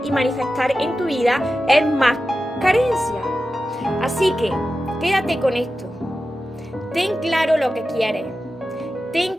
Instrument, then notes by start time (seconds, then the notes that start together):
upright piano
Already playing: F#1 F#2 A3 C#4 F#4 A4 C#5 D#5 F#5 A5 C#6 D#6
0.09 A1 A4 A5
0.13 A2 F#5
0.42 B4 B5
0.74 A3 C#4 F#4 A4 F#5 A5
1.36 C#2 E5
1.41 C#1 E4 C#5
1.69 G#4 G#5
1.99 A#3 C#4 E4 A#4 E5 A#5
2.29 G#4 G#5
2.56 D#1
2.61 D#2 G4 D#5 G5
2.92 A#4 A#5
3.23 A#3 D#4 B4 B5
3.54 A#4 A#5
3.81 E1 G#5
3.86 E2 G#3 B3 G#4 E5
4.17 A#4 A#5
4.51 E1 E2 G#3 B3 D4 B4 G#5 B5
4.88 G#4 G#5
5.23 D#1 D#2 G#3 B3 D#4 B4 D#5
6.00 D#1 D#2 G3 A#3 D#4
6.73 G#2 B4
6.91 B3 D#4 C#5
7.09 G#3 D#5
7.30 B3 D#4
7.47 E5
7.67 B3 D#4 C#5
7.85 D#3 D#5
8.08 B3 D#4
8.23 B1 B4
8.44 B3 D#4
8.61 G#3 C#5
8.79 B3 D#4
8.95 B4
9.16 B3 D#4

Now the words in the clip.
y manifestar en tu vida es más carencia. Así que Quédate con esto. Ten claro lo que quieres. Ten